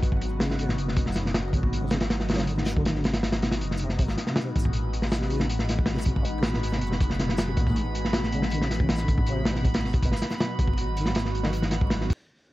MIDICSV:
0, 0, Header, 1, 5, 480
1, 0, Start_track
1, 0, Tempo, 377358
1, 1234, Time_signature, 4, 2, 24, 8
1, 15431, End_track
2, 0, Start_track
2, 0, Title_t, "Synth texture"
2, 0, Program_c, 0, 99
2, 5071, Note_on_c, 0, 83, 81
2, 15431, Note_off_c, 0, 83, 0
2, 15431, End_track
3, 0, Start_track
3, 0, Title_t, "Analog synth pad"
3, 0, Program_c, 1, 89
3, 0, Note_on_c, 1, 54, 84
3, 0, Note_on_c, 1, 59, 72
3, 0, Note_on_c, 1, 63, 76
3, 0, Note_on_c, 1, 66, 90
3, 5022, Note_off_c, 1, 54, 0
3, 5022, Note_off_c, 1, 59, 0
3, 5023, Note_off_c, 1, 66, 0
3, 5073, Note_on_c, 1, 59, 78
3, 5075, Note_on_c, 1, 66, 90
3, 5076, Note_on_c, 1, 56, 84
3, 12701, Note_off_c, 1, 63, 0
3, 12703, Note_off_c, 1, 66, 0
3, 12704, Note_off_c, 1, 56, 0
3, 12750, Note_on_c, 1, 63, 75
3, 12750, Note_on_c, 1, 66, 94
3, 12751, Note_on_c, 1, 54, 80
3, 15431, Note_off_c, 1, 54, 0
3, 15431, Note_off_c, 1, 59, 0
3, 15431, Note_off_c, 1, 63, 0
3, 15431, Note_off_c, 1, 66, 0
3, 15431, End_track
4, 0, Start_track
4, 0, Title_t, "Detuned saw bass"
4, 0, Program_c, 2, 39
4, 32, Note_on_c, 2, 32, 96
4, 734, Note_off_c, 2, 32, 0
4, 754, Note_on_c, 2, 32, 78
4, 970, Note_off_c, 2, 32, 0
4, 995, Note_on_c, 2, 30, 97
4, 1935, Note_off_c, 2, 30, 0
4, 1946, Note_on_c, 2, 32, 91
4, 3851, Note_off_c, 2, 32, 0
4, 3869, Note_on_c, 2, 32, 93
4, 4345, Note_off_c, 2, 32, 0
4, 4353, Note_on_c, 2, 32, 77
4, 4593, Note_on_c, 2, 30, 93
4, 4612, Note_off_c, 2, 32, 0
4, 5054, Note_off_c, 2, 30, 0
4, 5075, Note_on_c, 2, 32, 93
4, 5291, Note_off_c, 2, 32, 0
4, 5795, Note_on_c, 2, 33, 94
4, 7695, Note_off_c, 2, 33, 0
4, 7708, Note_on_c, 2, 33, 91
4, 8412, Note_off_c, 2, 33, 0
4, 8430, Note_on_c, 2, 32, 81
4, 8648, Note_off_c, 2, 32, 0
4, 8670, Note_on_c, 2, 30, 97
4, 9613, Note_off_c, 2, 30, 0
4, 9631, Note_on_c, 2, 33, 95
4, 11533, Note_off_c, 2, 33, 0
4, 11553, Note_on_c, 2, 33, 95
4, 12515, Note_on_c, 2, 32, 86
4, 12534, Note_off_c, 2, 33, 0
4, 12642, Note_on_c, 2, 35, 77
4, 12661, Note_off_c, 2, 32, 0
4, 12745, Note_off_c, 2, 35, 0
4, 12751, Note_on_c, 2, 32, 92
4, 12969, Note_off_c, 2, 32, 0
4, 13468, Note_on_c, 2, 32, 93
4, 15372, Note_off_c, 2, 32, 0
4, 15392, Note_on_c, 2, 32, 98
4, 15431, Note_off_c, 2, 32, 0
4, 15431, End_track
5, 0, Start_track
5, 0, Title_t, "Drums"
5, 32, Note_on_c, 9, 36, 82
5, 39, Note_on_c, 9, 42, 63
5, 153, Note_off_c, 9, 36, 0
5, 153, Note_on_c, 9, 36, 89
5, 167, Note_off_c, 9, 42, 0
5, 273, Note_on_c, 9, 42, 90
5, 280, Note_off_c, 9, 36, 0
5, 400, Note_off_c, 9, 42, 0
5, 510, Note_on_c, 9, 38, 101
5, 523, Note_on_c, 9, 42, 69
5, 638, Note_off_c, 9, 38, 0
5, 642, Note_on_c, 9, 38, 54
5, 651, Note_off_c, 9, 42, 0
5, 749, Note_on_c, 9, 42, 77
5, 770, Note_off_c, 9, 38, 0
5, 876, Note_off_c, 9, 42, 0
5, 878, Note_on_c, 9, 38, 41
5, 994, Note_on_c, 9, 42, 66
5, 1005, Note_off_c, 9, 38, 0
5, 1121, Note_off_c, 9, 42, 0
5, 1124, Note_on_c, 9, 38, 37
5, 1226, Note_on_c, 9, 42, 88
5, 1230, Note_on_c, 9, 36, 96
5, 1251, Note_off_c, 9, 38, 0
5, 1350, Note_on_c, 9, 38, 51
5, 1353, Note_off_c, 9, 42, 0
5, 1357, Note_off_c, 9, 36, 0
5, 1470, Note_off_c, 9, 38, 0
5, 1470, Note_on_c, 9, 38, 53
5, 1470, Note_on_c, 9, 42, 68
5, 1597, Note_off_c, 9, 38, 0
5, 1597, Note_off_c, 9, 42, 0
5, 1604, Note_on_c, 9, 38, 45
5, 1708, Note_on_c, 9, 42, 79
5, 1709, Note_off_c, 9, 38, 0
5, 1709, Note_on_c, 9, 38, 121
5, 1835, Note_off_c, 9, 42, 0
5, 1837, Note_off_c, 9, 38, 0
5, 1946, Note_on_c, 9, 36, 72
5, 1952, Note_on_c, 9, 42, 62
5, 2073, Note_off_c, 9, 36, 0
5, 2074, Note_on_c, 9, 36, 90
5, 2079, Note_off_c, 9, 42, 0
5, 2199, Note_on_c, 9, 42, 92
5, 2201, Note_off_c, 9, 36, 0
5, 2326, Note_off_c, 9, 42, 0
5, 2425, Note_on_c, 9, 42, 71
5, 2431, Note_on_c, 9, 38, 95
5, 2548, Note_off_c, 9, 42, 0
5, 2548, Note_on_c, 9, 42, 73
5, 2556, Note_off_c, 9, 38, 0
5, 2556, Note_on_c, 9, 38, 103
5, 2674, Note_off_c, 9, 38, 0
5, 2674, Note_on_c, 9, 38, 104
5, 2675, Note_off_c, 9, 42, 0
5, 2676, Note_on_c, 9, 42, 76
5, 2798, Note_off_c, 9, 38, 0
5, 2798, Note_on_c, 9, 38, 52
5, 2803, Note_off_c, 9, 42, 0
5, 2907, Note_on_c, 9, 42, 63
5, 2922, Note_off_c, 9, 38, 0
5, 2922, Note_on_c, 9, 38, 86
5, 2970, Note_off_c, 9, 38, 0
5, 2970, Note_on_c, 9, 38, 85
5, 2973, Note_off_c, 9, 42, 0
5, 2973, Note_on_c, 9, 42, 61
5, 3027, Note_off_c, 9, 42, 0
5, 3027, Note_on_c, 9, 42, 69
5, 3034, Note_off_c, 9, 38, 0
5, 3034, Note_on_c, 9, 38, 92
5, 3143, Note_off_c, 9, 42, 0
5, 3143, Note_on_c, 9, 42, 77
5, 3161, Note_off_c, 9, 38, 0
5, 3270, Note_off_c, 9, 42, 0
5, 3278, Note_on_c, 9, 38, 42
5, 3385, Note_on_c, 9, 42, 67
5, 3387, Note_off_c, 9, 38, 0
5, 3387, Note_on_c, 9, 38, 48
5, 3513, Note_off_c, 9, 42, 0
5, 3514, Note_off_c, 9, 38, 0
5, 3517, Note_on_c, 9, 36, 85
5, 3630, Note_on_c, 9, 42, 95
5, 3641, Note_on_c, 9, 38, 106
5, 3644, Note_off_c, 9, 36, 0
5, 3757, Note_off_c, 9, 42, 0
5, 3758, Note_off_c, 9, 38, 0
5, 3758, Note_on_c, 9, 38, 39
5, 3865, Note_on_c, 9, 42, 71
5, 3880, Note_off_c, 9, 38, 0
5, 3880, Note_on_c, 9, 38, 93
5, 3987, Note_off_c, 9, 38, 0
5, 3987, Note_off_c, 9, 42, 0
5, 3987, Note_on_c, 9, 38, 95
5, 3987, Note_on_c, 9, 42, 76
5, 4108, Note_off_c, 9, 38, 0
5, 4108, Note_on_c, 9, 38, 102
5, 4115, Note_off_c, 9, 42, 0
5, 4117, Note_on_c, 9, 42, 78
5, 4227, Note_off_c, 9, 38, 0
5, 4227, Note_on_c, 9, 38, 104
5, 4229, Note_off_c, 9, 42, 0
5, 4229, Note_on_c, 9, 42, 75
5, 4353, Note_off_c, 9, 42, 0
5, 4353, Note_on_c, 9, 42, 72
5, 4354, Note_off_c, 9, 38, 0
5, 4362, Note_on_c, 9, 38, 101
5, 4470, Note_off_c, 9, 38, 0
5, 4470, Note_on_c, 9, 38, 93
5, 4478, Note_off_c, 9, 42, 0
5, 4478, Note_on_c, 9, 42, 80
5, 4591, Note_off_c, 9, 42, 0
5, 4591, Note_on_c, 9, 42, 89
5, 4597, Note_off_c, 9, 38, 0
5, 4719, Note_off_c, 9, 42, 0
5, 4722, Note_on_c, 9, 38, 45
5, 4822, Note_on_c, 9, 42, 67
5, 4849, Note_off_c, 9, 38, 0
5, 4950, Note_off_c, 9, 42, 0
5, 4953, Note_on_c, 9, 38, 38
5, 5071, Note_on_c, 9, 42, 86
5, 5075, Note_on_c, 9, 36, 91
5, 5080, Note_off_c, 9, 38, 0
5, 5195, Note_on_c, 9, 38, 53
5, 5199, Note_off_c, 9, 42, 0
5, 5203, Note_off_c, 9, 36, 0
5, 5311, Note_off_c, 9, 38, 0
5, 5311, Note_on_c, 9, 38, 46
5, 5313, Note_on_c, 9, 42, 67
5, 5429, Note_off_c, 9, 38, 0
5, 5429, Note_on_c, 9, 38, 49
5, 5440, Note_off_c, 9, 42, 0
5, 5543, Note_off_c, 9, 38, 0
5, 5543, Note_on_c, 9, 38, 114
5, 5550, Note_on_c, 9, 42, 78
5, 5670, Note_off_c, 9, 38, 0
5, 5677, Note_off_c, 9, 42, 0
5, 5795, Note_on_c, 9, 42, 61
5, 5796, Note_on_c, 9, 36, 83
5, 5917, Note_off_c, 9, 36, 0
5, 5917, Note_on_c, 9, 36, 79
5, 5922, Note_off_c, 9, 42, 0
5, 6017, Note_on_c, 9, 42, 84
5, 6045, Note_off_c, 9, 36, 0
5, 6144, Note_off_c, 9, 42, 0
5, 6274, Note_on_c, 9, 42, 63
5, 6387, Note_on_c, 9, 38, 51
5, 6401, Note_off_c, 9, 42, 0
5, 6507, Note_on_c, 9, 42, 84
5, 6509, Note_off_c, 9, 38, 0
5, 6509, Note_on_c, 9, 38, 107
5, 6633, Note_off_c, 9, 38, 0
5, 6633, Note_on_c, 9, 38, 47
5, 6635, Note_off_c, 9, 42, 0
5, 6743, Note_on_c, 9, 42, 65
5, 6760, Note_off_c, 9, 38, 0
5, 6866, Note_on_c, 9, 38, 55
5, 6870, Note_off_c, 9, 42, 0
5, 6989, Note_on_c, 9, 42, 83
5, 6994, Note_off_c, 9, 38, 0
5, 7112, Note_on_c, 9, 38, 46
5, 7116, Note_off_c, 9, 42, 0
5, 7235, Note_on_c, 9, 42, 65
5, 7239, Note_off_c, 9, 38, 0
5, 7243, Note_on_c, 9, 38, 50
5, 7361, Note_on_c, 9, 36, 89
5, 7362, Note_off_c, 9, 42, 0
5, 7370, Note_off_c, 9, 38, 0
5, 7451, Note_on_c, 9, 38, 110
5, 7464, Note_on_c, 9, 42, 76
5, 7488, Note_off_c, 9, 36, 0
5, 7579, Note_off_c, 9, 38, 0
5, 7591, Note_off_c, 9, 42, 0
5, 7598, Note_on_c, 9, 38, 47
5, 7697, Note_on_c, 9, 42, 66
5, 7708, Note_on_c, 9, 36, 82
5, 7725, Note_off_c, 9, 38, 0
5, 7824, Note_off_c, 9, 42, 0
5, 7835, Note_off_c, 9, 36, 0
5, 7838, Note_on_c, 9, 36, 83
5, 7948, Note_on_c, 9, 42, 84
5, 7966, Note_off_c, 9, 36, 0
5, 8075, Note_off_c, 9, 42, 0
5, 8175, Note_on_c, 9, 38, 115
5, 8188, Note_on_c, 9, 42, 71
5, 8302, Note_off_c, 9, 38, 0
5, 8315, Note_off_c, 9, 42, 0
5, 8315, Note_on_c, 9, 38, 49
5, 8435, Note_on_c, 9, 42, 94
5, 8442, Note_off_c, 9, 38, 0
5, 8551, Note_on_c, 9, 38, 45
5, 8562, Note_off_c, 9, 42, 0
5, 8665, Note_on_c, 9, 42, 60
5, 8679, Note_off_c, 9, 38, 0
5, 8792, Note_off_c, 9, 42, 0
5, 8800, Note_on_c, 9, 38, 37
5, 8908, Note_on_c, 9, 42, 86
5, 8910, Note_on_c, 9, 36, 93
5, 8927, Note_off_c, 9, 38, 0
5, 9029, Note_on_c, 9, 38, 54
5, 9035, Note_off_c, 9, 42, 0
5, 9037, Note_off_c, 9, 36, 0
5, 9150, Note_off_c, 9, 38, 0
5, 9150, Note_on_c, 9, 38, 52
5, 9151, Note_on_c, 9, 42, 68
5, 9275, Note_off_c, 9, 38, 0
5, 9275, Note_on_c, 9, 38, 52
5, 9278, Note_off_c, 9, 42, 0
5, 9391, Note_on_c, 9, 42, 87
5, 9392, Note_off_c, 9, 38, 0
5, 9392, Note_on_c, 9, 38, 115
5, 9518, Note_off_c, 9, 42, 0
5, 9519, Note_off_c, 9, 38, 0
5, 9626, Note_on_c, 9, 42, 68
5, 9631, Note_on_c, 9, 36, 93
5, 9753, Note_off_c, 9, 36, 0
5, 9753, Note_off_c, 9, 42, 0
5, 9753, Note_on_c, 9, 36, 89
5, 9871, Note_on_c, 9, 42, 76
5, 9880, Note_off_c, 9, 36, 0
5, 9998, Note_off_c, 9, 42, 0
5, 10111, Note_on_c, 9, 42, 63
5, 10235, Note_on_c, 9, 38, 50
5, 10238, Note_off_c, 9, 42, 0
5, 10343, Note_off_c, 9, 38, 0
5, 10343, Note_on_c, 9, 38, 123
5, 10351, Note_on_c, 9, 42, 96
5, 10470, Note_off_c, 9, 38, 0
5, 10477, Note_on_c, 9, 38, 50
5, 10478, Note_off_c, 9, 42, 0
5, 10585, Note_on_c, 9, 42, 69
5, 10604, Note_off_c, 9, 38, 0
5, 10712, Note_off_c, 9, 42, 0
5, 10713, Note_on_c, 9, 38, 52
5, 10827, Note_on_c, 9, 42, 88
5, 10841, Note_off_c, 9, 38, 0
5, 10954, Note_off_c, 9, 42, 0
5, 10958, Note_on_c, 9, 38, 48
5, 11073, Note_off_c, 9, 38, 0
5, 11073, Note_on_c, 9, 38, 45
5, 11077, Note_on_c, 9, 42, 66
5, 11193, Note_on_c, 9, 36, 81
5, 11200, Note_off_c, 9, 38, 0
5, 11204, Note_off_c, 9, 42, 0
5, 11306, Note_on_c, 9, 38, 108
5, 11314, Note_on_c, 9, 42, 82
5, 11320, Note_off_c, 9, 36, 0
5, 11418, Note_off_c, 9, 38, 0
5, 11418, Note_on_c, 9, 38, 44
5, 11441, Note_off_c, 9, 42, 0
5, 11546, Note_off_c, 9, 38, 0
5, 11550, Note_on_c, 9, 42, 57
5, 11552, Note_on_c, 9, 36, 76
5, 11673, Note_off_c, 9, 36, 0
5, 11673, Note_on_c, 9, 36, 90
5, 11678, Note_off_c, 9, 42, 0
5, 11785, Note_on_c, 9, 42, 83
5, 11800, Note_off_c, 9, 36, 0
5, 11912, Note_off_c, 9, 42, 0
5, 12026, Note_on_c, 9, 38, 96
5, 12036, Note_on_c, 9, 42, 74
5, 12153, Note_off_c, 9, 38, 0
5, 12156, Note_on_c, 9, 38, 42
5, 12164, Note_off_c, 9, 42, 0
5, 12270, Note_on_c, 9, 36, 81
5, 12273, Note_on_c, 9, 42, 61
5, 12283, Note_off_c, 9, 38, 0
5, 12391, Note_off_c, 9, 42, 0
5, 12391, Note_on_c, 9, 42, 83
5, 12397, Note_off_c, 9, 36, 0
5, 12398, Note_on_c, 9, 38, 105
5, 12517, Note_off_c, 9, 38, 0
5, 12517, Note_on_c, 9, 38, 37
5, 12518, Note_off_c, 9, 42, 0
5, 12632, Note_on_c, 9, 42, 54
5, 12642, Note_on_c, 9, 36, 85
5, 12644, Note_off_c, 9, 38, 0
5, 12752, Note_off_c, 9, 36, 0
5, 12752, Note_on_c, 9, 36, 100
5, 12754, Note_off_c, 9, 42, 0
5, 12754, Note_on_c, 9, 42, 85
5, 12868, Note_on_c, 9, 38, 55
5, 12880, Note_off_c, 9, 36, 0
5, 12881, Note_off_c, 9, 42, 0
5, 12995, Note_off_c, 9, 38, 0
5, 12995, Note_on_c, 9, 42, 66
5, 12997, Note_on_c, 9, 38, 54
5, 13108, Note_off_c, 9, 38, 0
5, 13108, Note_on_c, 9, 38, 48
5, 13122, Note_off_c, 9, 42, 0
5, 13234, Note_off_c, 9, 38, 0
5, 13234, Note_on_c, 9, 38, 109
5, 13234, Note_on_c, 9, 42, 81
5, 13361, Note_off_c, 9, 38, 0
5, 13361, Note_off_c, 9, 42, 0
5, 13469, Note_on_c, 9, 36, 90
5, 13470, Note_on_c, 9, 42, 64
5, 13578, Note_off_c, 9, 36, 0
5, 13578, Note_on_c, 9, 36, 91
5, 13597, Note_off_c, 9, 42, 0
5, 13705, Note_off_c, 9, 36, 0
5, 13706, Note_on_c, 9, 42, 87
5, 13834, Note_off_c, 9, 42, 0
5, 13953, Note_on_c, 9, 42, 63
5, 14065, Note_on_c, 9, 38, 51
5, 14080, Note_off_c, 9, 42, 0
5, 14180, Note_on_c, 9, 42, 88
5, 14192, Note_off_c, 9, 38, 0
5, 14196, Note_on_c, 9, 38, 118
5, 14307, Note_off_c, 9, 42, 0
5, 14315, Note_off_c, 9, 38, 0
5, 14315, Note_on_c, 9, 38, 45
5, 14436, Note_on_c, 9, 42, 61
5, 14442, Note_off_c, 9, 38, 0
5, 14547, Note_on_c, 9, 38, 57
5, 14563, Note_off_c, 9, 42, 0
5, 14664, Note_on_c, 9, 42, 79
5, 14674, Note_off_c, 9, 38, 0
5, 14786, Note_on_c, 9, 38, 45
5, 14791, Note_off_c, 9, 42, 0
5, 14893, Note_on_c, 9, 42, 68
5, 14900, Note_off_c, 9, 38, 0
5, 14900, Note_on_c, 9, 38, 51
5, 15021, Note_off_c, 9, 42, 0
5, 15026, Note_on_c, 9, 36, 91
5, 15028, Note_off_c, 9, 38, 0
5, 15141, Note_on_c, 9, 38, 100
5, 15149, Note_on_c, 9, 42, 86
5, 15153, Note_off_c, 9, 36, 0
5, 15268, Note_off_c, 9, 38, 0
5, 15273, Note_on_c, 9, 38, 47
5, 15276, Note_off_c, 9, 42, 0
5, 15389, Note_on_c, 9, 42, 63
5, 15392, Note_on_c, 9, 36, 88
5, 15400, Note_off_c, 9, 38, 0
5, 15431, Note_off_c, 9, 36, 0
5, 15431, Note_off_c, 9, 42, 0
5, 15431, End_track
0, 0, End_of_file